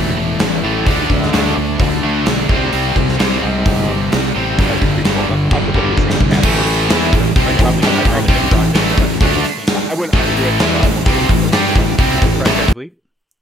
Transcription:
Already playing: E1 A2 E3 A3
0.17 A2 E3
0.39 A1 A2 E3, snare, open hi-hat
0.64 A1 A2 E3 A3
0.86 D2 D3 A3 D4, kick, open hi-hat
1.09 D2 D3 A3, kick
1.23 snare
1.33 D2 D3 A3 D4, snare, open hi-hat
1.57 D2 D3 A3
1.80 D2 D3 A3 D4, kick, open hi-hat
2.03 D2 D3 A3 D4
2.26 B1 D3 A3, snare, open hi-hat
2.49 C2 C3 G3 C4, kick
2.72 C2 C3 G3 C4, open hi-hat
2.96 C2 C3 G3, kick
3.09 snare
3.19 C2 C3 G3 C4, snare, open hi-hat
3.43 C2 C3 G3 C4
3.65 G1 C3 G3, kick, open hi-hat
3.89 C3 G3
4.12 C2 C3 G3, snare, open hi-hat
4.36 A1 C3 G3 C4
4.58 G1 G2 D3 G3, kick, open hi-hat
4.81 G1 G2 D3, kick
5.05 G1 G2 D3 G3, snare, open hi-hat
5.28 G1 G2 D3
5.51 G1 G2 D3 G3, kick
5.74 G1 G2 D3 G3, kick
5.97 G1 G2 D3, kick
6.10 snare
6.20 C2 G2 D3, kick
6.32 snare
6.43 A1 A2 E3 A3, kick, crash
6.67 open hi-hat
6.90 E2 E3 B3 E4, snare, open hi-hat
7.13 A1 A2 E3, kick, open hi-hat
7.36 C2 C3 G3 C4, kick, open hi-hat
7.59 A1 A2 E3, kick, snare, open hi-hat
7.82 G2 G3 D4 G4, snare, open hi-hat
8.05 A1 A2 E3, kick, open hi-hat
8.28 C2 C3 G3 C4, kick, open hi-hat
8.51 A1 A2 E3, kick, open hi-hat
8.75 A1 A2 E3 A3, snare, open hi-hat
8.97 A1 A2 E3, kick, open hi-hat
9.20 D2 D3 A3 D4, kick, open hi-hat
9.44 snare, open hi-hat
9.67 snare, open hi-hat
9.90 open hi-hat
10.13 A1 A2 E3 A3, kick, open hi-hat
10.37 open hi-hat
10.60 E2 E3 B3 E4, snare, open hi-hat
10.82 A1 A2 E3, kick, open hi-hat
11.05 C2 C3 G3 C4, kick, open hi-hat
11.28 A1 A2 E3, kick, open hi-hat
11.52 G2 G3 D4 G4, snare, open hi-hat
11.75 A1 A2 E3, kick, open hi-hat
11.98 C2 C3 G3 C4, kick, open hi-hat
12.21 A1 A2 E3, kick, open hi-hat
12.45 A1 A2 E3 A3, snare, open hi-hat
12.68 A1 A2 E3, kick, open hi-hat

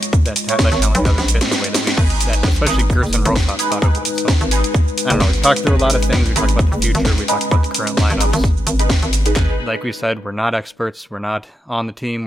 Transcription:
Already playing: G#3 F4 D#5
0.03 closed hi-hat, cabasa
0.13 kick, cabasa
0.26 closed hi-hat, cabasa
0.36 open hi-hat, cabasa
0.49 C#5, closed hi-hat, cabasa
0.59 kick, snare, cabasa
0.71 G#1, snare, closed hi-hat, cabasa
0.82 open hi-hat, cabasa
0.95 B1 B4, closed hi-hat, cabasa
1.05 B4, kick, snare, cabasa
1.18 A#1, snare, closed hi-hat, cabasa
1.28 open hi-hat, cabasa
1.41 snare, closed hi-hat, cabasa
1.51 snare, cabasa
1.64 closed hi-hat, cabasa
1.74 snare, open hi-hat, cabasa
1.87 snare, closed hi-hat, cabasa
1.97 G#1 G#3 D#4 G#4 B4, kick, crash, cabasa
2.10 closed hi-hat, cabasa
2.21 open hi-hat, cabasa
2.33 closed hi-hat, cabasa
2.43 A#1, kick, snare, cabasa
2.56 closed hi-hat, cabasa
2.67 G#1 D#4 G#4 B4, open hi-hat, cabasa
2.79 closed hi-hat, cabasa
2.90 kick, cabasa
3.02 F#1, cabasa
3.13 open hi-hat, cabasa
3.25 G#1, closed hi-hat, cabasa
3.36 kick, snare, cabasa
3.49 closed hi-hat, cabasa
3.59 D#4 G#4 B4, open hi-hat, cabasa
3.72 closed hi-hat, cabasa
3.82 D#4 G#4 B4, kick, cabasa
3.95 closed hi-hat, cabasa
4.05 open hi-hat, cabasa
4.18 closed hi-hat, cabasa
4.28 kick, snare, cabasa
4.41 G#1, closed hi-hat, cabasa
4.51 D#4 G#4 B4, open hi-hat, cabasa
4.64 closed hi-hat, cabasa
4.74 kick, cabasa
4.88 cabasa
4.98 open hi-hat, cabasa
5.10 F#1, closed hi-hat, cabasa
5.20 G#1, kick, snare, cabasa
5.33 closed hi-hat, cabasa
5.44 open hi-hat, cabasa
5.56 closed hi-hat, cabasa
5.67 G#1 C#4 D#4 G#4 B4, kick, cabasa
5.79 closed hi-hat, cabasa
5.90 open hi-hat, cabasa
6.02 closed hi-hat, cabasa
6.13 A#1, kick, snare, cabasa
6.26 closed hi-hat, cabasa
6.36 G#1 D#4 G#4 B4, open hi-hat, cabasa
6.49 closed hi-hat, cabasa
6.59 kick, cabasa
6.72 F#1, cabasa
6.82 open hi-hat, cabasa
6.95 G#1, closed hi-hat, cabasa
7.05 kick, snare, cabasa
7.18 closed hi-hat, cabasa
7.28 D#4 G#4 B4, open hi-hat, cabasa
7.41 closed hi-hat, cabasa
7.51 D#4 G#4 B4, kick, cabasa
7.64 closed hi-hat, cabasa
7.74 open hi-hat, cabasa
7.87 closed hi-hat, cabasa
7.97 kick, snare, cabasa
8.10 G#1, closed hi-hat, cabasa
8.21 D#4 G#4 B4, open hi-hat, cabasa
8.33 G#1, closed hi-hat, cabasa
8.44 kick, cabasa
8.57 cabasa
8.67 G#1, open hi-hat, cabasa
8.79 D#4 G#4 B4, closed hi-hat, cabasa
8.90 kick, snare, cabasa
9.02 G#1, closed hi-hat, cabasa
9.13 open hi-hat, cabasa
9.26 D#4 G#4 B4, closed hi-hat, cabasa
9.36 G#1 G#3 D#4 G#4 B4, kick, snare, clap

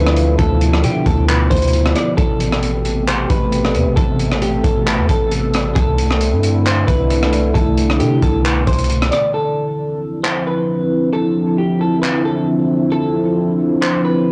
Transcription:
Already playing: D2 B2 D3 F3 E4 B4
0.07 cross-stick
0.16 closed hi-hat
0.39 D2 A4, kick, closed hi-hat
0.61 closed hi-hat
0.73 cross-stick
0.84 D3 G4, closed hi-hat
1.06 D2 A4, kick, closed hi-hat
1.28 B4, clap, closed hi-hat
1.50 D2 C5, kick, closed hi-hat
1.56 closed hi-hat
1.62 closed hi-hat
1.68 closed hi-hat
1.73 closed hi-hat
1.86 cross-stick
1.95 D5, cross-stick, closed hi-hat
2.17 A1 C3 A3 G4 A4, kick, closed hi-hat
2.40 closed hi-hat
2.52 cross-stick
2.63 closed hi-hat
2.85 closed hi-hat
3.08 C5, clap, closed hi-hat
3.30 A1 B4, kick, closed hi-hat
3.52 closed hi-hat
3.65 cross-stick
3.75 E2, closed hi-hat
3.86 A1
3.96 A1 A4, kick, closed hi-hat
4.19 closed hi-hat
4.32 cross-stick
4.42 G4, closed hi-hat
4.64 A1 A4, kick, closed hi-hat
4.86 B4, clap, closed hi-hat
4.98 E2
5.09 A1 A4, kick, closed hi-hat
5.31 closed hi-hat
5.54 cross-stick, closed hi-hat
5.75 C2 D3 A3 C4 E4 A4, kick, closed hi-hat
5.98 closed hi-hat
6.11 cross-stick
6.21 closed hi-hat
6.32 G2
6.43 closed hi-hat
6.66 C5, clap, closed hi-hat
6.87 C2 B4, kick, closed hi-hat
7.10 closed hi-hat
7.23 cross-stick
7.33 closed hi-hat
7.54 C2 B2 A4, kick, closed hi-hat
7.77 closed hi-hat
7.90 cross-stick
8.00 C3 G4, closed hi-hat
8.22 C2 A4, kick, closed hi-hat
8.45 B4, clap, closed hi-hat
8.67 C2 C5, kick, closed hi-hat
8.73 closed hi-hat
8.78 closed hi-hat
8.84 closed hi-hat
8.90 closed hi-hat
9.02 cross-stick
9.11 D5, cross-stick, closed hi-hat
9.34 D3 F3 C4 E4 A4
10.23 C5, clap
10.47 B4
11.13 A4
11.58 G4
11.81 A4
12.02 B4, clap
12.25 A4
12.92 A4
13.81 C5, clap
14.05 B4

